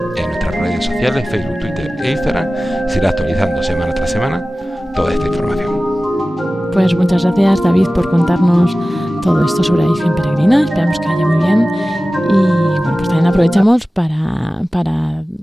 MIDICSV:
0, 0, Header, 1, 2, 480
1, 0, Start_track
1, 0, Key_signature, -4, "minor"
1, 0, Tempo, 733496
1, 1303, Time_signature, 4, 2, 24, 8
1, 3238, Tempo, 718563
1, 9038, End_track
2, 0, Start_track
2, 0, Title_t, "Pipe organ"
2, 0, Program_c, 0, 19
2, 0, Note_on_c, 0, 34, 82
2, 0, Note_on_c, 0, 46, 74
2, 0, Note_on_c, 0, 53, 67
2, 99, Note_off_c, 0, 53, 0
2, 115, Note_on_c, 0, 63, 66
2, 115, Note_on_c, 0, 75, 72
2, 118, Note_on_c, 0, 55, 69
2, 180, Note_off_c, 0, 34, 0
2, 181, Note_off_c, 0, 46, 0
2, 218, Note_off_c, 0, 55, 0
2, 226, Note_on_c, 0, 48, 76
2, 227, Note_on_c, 0, 56, 68
2, 231, Note_on_c, 0, 36, 78
2, 260, Note_off_c, 0, 63, 0
2, 261, Note_off_c, 0, 75, 0
2, 330, Note_off_c, 0, 48, 0
2, 331, Note_off_c, 0, 56, 0
2, 332, Note_off_c, 0, 36, 0
2, 349, Note_on_c, 0, 77, 71
2, 350, Note_on_c, 0, 49, 77
2, 351, Note_on_c, 0, 37, 77
2, 351, Note_on_c, 0, 58, 71
2, 351, Note_on_c, 0, 61, 65
2, 496, Note_off_c, 0, 49, 0
2, 496, Note_off_c, 0, 77, 0
2, 497, Note_off_c, 0, 37, 0
2, 592, Note_on_c, 0, 49, 85
2, 592, Note_on_c, 0, 75, 67
2, 593, Note_on_c, 0, 37, 75
2, 691, Note_off_c, 0, 37, 0
2, 691, Note_off_c, 0, 49, 0
2, 713, Note_on_c, 0, 48, 66
2, 715, Note_on_c, 0, 36, 75
2, 737, Note_off_c, 0, 75, 0
2, 757, Note_off_c, 0, 58, 0
2, 811, Note_off_c, 0, 48, 0
2, 813, Note_off_c, 0, 36, 0
2, 815, Note_off_c, 0, 61, 0
2, 826, Note_on_c, 0, 34, 73
2, 827, Note_on_c, 0, 73, 61
2, 828, Note_on_c, 0, 46, 70
2, 828, Note_on_c, 0, 61, 73
2, 973, Note_off_c, 0, 34, 0
2, 975, Note_off_c, 0, 46, 0
2, 1059, Note_on_c, 0, 32, 72
2, 1059, Note_on_c, 0, 44, 70
2, 1163, Note_off_c, 0, 32, 0
2, 1163, Note_off_c, 0, 44, 0
2, 1183, Note_on_c, 0, 31, 67
2, 1185, Note_on_c, 0, 43, 72
2, 1238, Note_off_c, 0, 73, 0
2, 1239, Note_off_c, 0, 61, 0
2, 1286, Note_off_c, 0, 31, 0
2, 1288, Note_off_c, 0, 43, 0
2, 1306, Note_on_c, 0, 60, 68
2, 1307, Note_on_c, 0, 48, 71
2, 1307, Note_on_c, 0, 72, 62
2, 1308, Note_on_c, 0, 36, 62
2, 1425, Note_on_c, 0, 58, 60
2, 1529, Note_off_c, 0, 58, 0
2, 1553, Note_on_c, 0, 56, 61
2, 1654, Note_off_c, 0, 56, 0
2, 1686, Note_on_c, 0, 58, 57
2, 1783, Note_off_c, 0, 58, 0
2, 1793, Note_off_c, 0, 60, 0
2, 1806, Note_on_c, 0, 60, 62
2, 1951, Note_off_c, 0, 60, 0
2, 2040, Note_on_c, 0, 56, 68
2, 2140, Note_off_c, 0, 56, 0
2, 2158, Note_on_c, 0, 58, 55
2, 2259, Note_off_c, 0, 58, 0
2, 2276, Note_on_c, 0, 60, 60
2, 2379, Note_off_c, 0, 60, 0
2, 2405, Note_on_c, 0, 61, 65
2, 2503, Note_off_c, 0, 61, 0
2, 2516, Note_on_c, 0, 60, 65
2, 2618, Note_off_c, 0, 60, 0
2, 2639, Note_on_c, 0, 58, 54
2, 2741, Note_off_c, 0, 58, 0
2, 2758, Note_on_c, 0, 60, 60
2, 2763, Note_off_c, 0, 36, 0
2, 2763, Note_off_c, 0, 48, 0
2, 2763, Note_off_c, 0, 72, 0
2, 2908, Note_off_c, 0, 60, 0
2, 3007, Note_on_c, 0, 61, 63
2, 3107, Note_off_c, 0, 61, 0
2, 3129, Note_on_c, 0, 60, 54
2, 3228, Note_off_c, 0, 60, 0
2, 3243, Note_on_c, 0, 60, 73
2, 3245, Note_on_c, 0, 29, 77
2, 3245, Note_on_c, 0, 68, 66
2, 3247, Note_on_c, 0, 56, 61
2, 3248, Note_on_c, 0, 41, 79
2, 3346, Note_off_c, 0, 29, 0
2, 3348, Note_off_c, 0, 41, 0
2, 3365, Note_on_c, 0, 32, 72
2, 3365, Note_on_c, 0, 44, 77
2, 3467, Note_off_c, 0, 32, 0
2, 3467, Note_off_c, 0, 44, 0
2, 3489, Note_on_c, 0, 46, 68
2, 3493, Note_on_c, 0, 34, 77
2, 3589, Note_off_c, 0, 46, 0
2, 3591, Note_off_c, 0, 34, 0
2, 3614, Note_on_c, 0, 36, 84
2, 3615, Note_on_c, 0, 48, 79
2, 3656, Note_off_c, 0, 60, 0
2, 3658, Note_off_c, 0, 56, 0
2, 3712, Note_off_c, 0, 36, 0
2, 3712, Note_off_c, 0, 48, 0
2, 3728, Note_on_c, 0, 60, 70
2, 3728, Note_on_c, 0, 63, 67
2, 3730, Note_on_c, 0, 31, 81
2, 3730, Note_on_c, 0, 43, 83
2, 3875, Note_off_c, 0, 63, 0
2, 3972, Note_on_c, 0, 65, 69
2, 4036, Note_off_c, 0, 43, 0
2, 4037, Note_off_c, 0, 31, 0
2, 4068, Note_off_c, 0, 60, 0
2, 4071, Note_off_c, 0, 65, 0
2, 4071, Note_off_c, 0, 68, 0
2, 4082, Note_on_c, 0, 32, 78
2, 4082, Note_on_c, 0, 44, 74
2, 4082, Note_on_c, 0, 60, 60
2, 4185, Note_off_c, 0, 32, 0
2, 4185, Note_off_c, 0, 44, 0
2, 4185, Note_off_c, 0, 60, 0
2, 4201, Note_on_c, 0, 46, 87
2, 4201, Note_on_c, 0, 61, 66
2, 4203, Note_on_c, 0, 34, 79
2, 4203, Note_on_c, 0, 53, 63
2, 4203, Note_on_c, 0, 70, 63
2, 4350, Note_off_c, 0, 46, 0
2, 4352, Note_off_c, 0, 34, 0
2, 4439, Note_on_c, 0, 46, 83
2, 4443, Note_on_c, 0, 34, 86
2, 4544, Note_off_c, 0, 46, 0
2, 4546, Note_off_c, 0, 34, 0
2, 4558, Note_on_c, 0, 32, 79
2, 4561, Note_on_c, 0, 44, 76
2, 4615, Note_off_c, 0, 61, 0
2, 4616, Note_off_c, 0, 53, 0
2, 4664, Note_off_c, 0, 32, 0
2, 4665, Note_off_c, 0, 44, 0
2, 4678, Note_on_c, 0, 58, 74
2, 4680, Note_on_c, 0, 31, 86
2, 4681, Note_on_c, 0, 43, 85
2, 4682, Note_on_c, 0, 63, 68
2, 4830, Note_off_c, 0, 31, 0
2, 4831, Note_off_c, 0, 43, 0
2, 4831, Note_off_c, 0, 63, 0
2, 4925, Note_on_c, 0, 65, 69
2, 4928, Note_on_c, 0, 29, 80
2, 4930, Note_on_c, 0, 41, 85
2, 5030, Note_off_c, 0, 29, 0
2, 5031, Note_off_c, 0, 41, 0
2, 5049, Note_on_c, 0, 39, 77
2, 5050, Note_on_c, 0, 27, 77
2, 5074, Note_off_c, 0, 65, 0
2, 5094, Note_off_c, 0, 58, 0
2, 5150, Note_off_c, 0, 39, 0
2, 5151, Note_off_c, 0, 27, 0
2, 5161, Note_on_c, 0, 28, 80
2, 5164, Note_on_c, 0, 67, 74
2, 5165, Note_on_c, 0, 40, 76
2, 5165, Note_on_c, 0, 55, 73
2, 5266, Note_off_c, 0, 28, 0
2, 5268, Note_off_c, 0, 40, 0
2, 5277, Note_on_c, 0, 41, 79
2, 5280, Note_on_c, 0, 29, 90
2, 5314, Note_off_c, 0, 55, 0
2, 5314, Note_off_c, 0, 67, 0
2, 5384, Note_off_c, 0, 41, 0
2, 5386, Note_off_c, 0, 29, 0
2, 5406, Note_on_c, 0, 31, 85
2, 5406, Note_on_c, 0, 43, 77
2, 5408, Note_on_c, 0, 60, 62
2, 5410, Note_on_c, 0, 64, 64
2, 5445, Note_off_c, 0, 70, 0
2, 5509, Note_off_c, 0, 31, 0
2, 5509, Note_off_c, 0, 43, 0
2, 5528, Note_on_c, 0, 32, 83
2, 5530, Note_on_c, 0, 44, 78
2, 5556, Note_off_c, 0, 60, 0
2, 5558, Note_off_c, 0, 64, 0
2, 5631, Note_off_c, 0, 32, 0
2, 5631, Note_off_c, 0, 44, 0
2, 5647, Note_on_c, 0, 58, 71
2, 5651, Note_on_c, 0, 67, 78
2, 5652, Note_on_c, 0, 46, 88
2, 5653, Note_on_c, 0, 34, 92
2, 5753, Note_off_c, 0, 34, 0
2, 5753, Note_off_c, 0, 46, 0
2, 5779, Note_on_c, 0, 36, 88
2, 5782, Note_on_c, 0, 48, 77
2, 5876, Note_off_c, 0, 36, 0
2, 5878, Note_off_c, 0, 48, 0
2, 5888, Note_on_c, 0, 44, 82
2, 5894, Note_on_c, 0, 32, 89
2, 5990, Note_off_c, 0, 44, 0
2, 5993, Note_off_c, 0, 32, 0
2, 6005, Note_on_c, 0, 31, 80
2, 6007, Note_on_c, 0, 43, 79
2, 6059, Note_off_c, 0, 58, 0
2, 6062, Note_off_c, 0, 67, 0
2, 6109, Note_off_c, 0, 31, 0
2, 6110, Note_off_c, 0, 43, 0
2, 6130, Note_on_c, 0, 56, 70
2, 6131, Note_on_c, 0, 41, 91
2, 6132, Note_on_c, 0, 29, 84
2, 6132, Note_on_c, 0, 68, 74
2, 6134, Note_on_c, 0, 65, 65
2, 6170, Note_off_c, 0, 68, 0
2, 6180, Note_on_c, 0, 70, 56
2, 6223, Note_off_c, 0, 70, 0
2, 6223, Note_on_c, 0, 68, 68
2, 6232, Note_off_c, 0, 41, 0
2, 6233, Note_off_c, 0, 29, 0
2, 6263, Note_on_c, 0, 31, 86
2, 6264, Note_on_c, 0, 43, 87
2, 6359, Note_off_c, 0, 31, 0
2, 6360, Note_off_c, 0, 43, 0
2, 6377, Note_on_c, 0, 44, 95
2, 6378, Note_on_c, 0, 32, 84
2, 6476, Note_off_c, 0, 44, 0
2, 6477, Note_off_c, 0, 32, 0
2, 6498, Note_on_c, 0, 34, 78
2, 6503, Note_on_c, 0, 46, 82
2, 6544, Note_off_c, 0, 65, 0
2, 6555, Note_off_c, 0, 68, 0
2, 6597, Note_off_c, 0, 34, 0
2, 6600, Note_off_c, 0, 46, 0
2, 6612, Note_on_c, 0, 32, 89
2, 6613, Note_on_c, 0, 44, 93
2, 6613, Note_on_c, 0, 63, 82
2, 6614, Note_on_c, 0, 72, 73
2, 6714, Note_off_c, 0, 63, 0
2, 6739, Note_on_c, 0, 61, 62
2, 6837, Note_off_c, 0, 61, 0
2, 6863, Note_on_c, 0, 60, 68
2, 6955, Note_off_c, 0, 56, 0
2, 6959, Note_off_c, 0, 60, 0
2, 6970, Note_on_c, 0, 61, 69
2, 7022, Note_off_c, 0, 32, 0
2, 7023, Note_off_c, 0, 44, 0
2, 7024, Note_off_c, 0, 72, 0
2, 7072, Note_off_c, 0, 61, 0
2, 7086, Note_on_c, 0, 43, 74
2, 7086, Note_on_c, 0, 55, 74
2, 7087, Note_on_c, 0, 60, 90
2, 7088, Note_on_c, 0, 75, 74
2, 7090, Note_on_c, 0, 31, 75
2, 7191, Note_off_c, 0, 60, 0
2, 7203, Note_on_c, 0, 63, 98
2, 7309, Note_off_c, 0, 63, 0
2, 7329, Note_on_c, 0, 65, 88
2, 7433, Note_off_c, 0, 65, 0
2, 7448, Note_on_c, 0, 67, 92
2, 7502, Note_off_c, 0, 43, 0
2, 7502, Note_off_c, 0, 55, 0
2, 7504, Note_off_c, 0, 31, 0
2, 7552, Note_off_c, 0, 67, 0
2, 7562, Note_on_c, 0, 34, 80
2, 7564, Note_on_c, 0, 55, 76
2, 7565, Note_on_c, 0, 46, 81
2, 7565, Note_on_c, 0, 62, 103
2, 7713, Note_off_c, 0, 34, 0
2, 7715, Note_off_c, 0, 46, 0
2, 7804, Note_on_c, 0, 48, 84
2, 7809, Note_on_c, 0, 36, 81
2, 7875, Note_off_c, 0, 62, 0
2, 7908, Note_off_c, 0, 48, 0
2, 7911, Note_off_c, 0, 36, 0
2, 7913, Note_off_c, 0, 75, 0
2, 7924, Note_on_c, 0, 63, 86
2, 7925, Note_on_c, 0, 31, 77
2, 7925, Note_on_c, 0, 43, 75
2, 8028, Note_off_c, 0, 31, 0
2, 8028, Note_off_c, 0, 43, 0
2, 8028, Note_off_c, 0, 63, 0
2, 8044, Note_on_c, 0, 44, 81
2, 8045, Note_on_c, 0, 32, 86
2, 8046, Note_on_c, 0, 72, 78
2, 8049, Note_on_c, 0, 65, 104
2, 8195, Note_off_c, 0, 65, 0
2, 8282, Note_on_c, 0, 65, 97
2, 8384, Note_off_c, 0, 55, 0
2, 8384, Note_off_c, 0, 65, 0
2, 8413, Note_on_c, 0, 63, 93
2, 8452, Note_off_c, 0, 44, 0
2, 8453, Note_off_c, 0, 32, 0
2, 8453, Note_off_c, 0, 72, 0
2, 8510, Note_off_c, 0, 63, 0
2, 8520, Note_on_c, 0, 62, 95
2, 8522, Note_on_c, 0, 34, 87
2, 8522, Note_on_c, 0, 46, 75
2, 8523, Note_on_c, 0, 70, 79
2, 8524, Note_on_c, 0, 53, 80
2, 8668, Note_off_c, 0, 62, 0
2, 8669, Note_off_c, 0, 34, 0
2, 8669, Note_off_c, 0, 46, 0
2, 8764, Note_on_c, 0, 36, 74
2, 8764, Note_on_c, 0, 60, 104
2, 8765, Note_on_c, 0, 48, 80
2, 8864, Note_off_c, 0, 60, 0
2, 8879, Note_on_c, 0, 58, 86
2, 8909, Note_off_c, 0, 36, 0
2, 8910, Note_off_c, 0, 48, 0
2, 8931, Note_off_c, 0, 70, 0
2, 8932, Note_off_c, 0, 53, 0
2, 8981, Note_off_c, 0, 58, 0
2, 8995, Note_on_c, 0, 71, 82
2, 8997, Note_on_c, 0, 38, 84
2, 8998, Note_on_c, 0, 50, 77
2, 8999, Note_on_c, 0, 55, 76
2, 8999, Note_on_c, 0, 59, 99
2, 9038, Note_off_c, 0, 38, 0
2, 9038, Note_off_c, 0, 50, 0
2, 9038, Note_off_c, 0, 55, 0
2, 9038, Note_off_c, 0, 59, 0
2, 9038, Note_off_c, 0, 71, 0
2, 9038, End_track
0, 0, End_of_file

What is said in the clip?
en nuestras redes sociales, Facebook, Twitter e Instagram, se irá actualizando semana tras semana toda esta información. Pues muchas gracias David por contarnos todo esto sobre la Virgen Peregrina. Esperamos que vaya muy bien y bueno, pues también aprovechamos para, para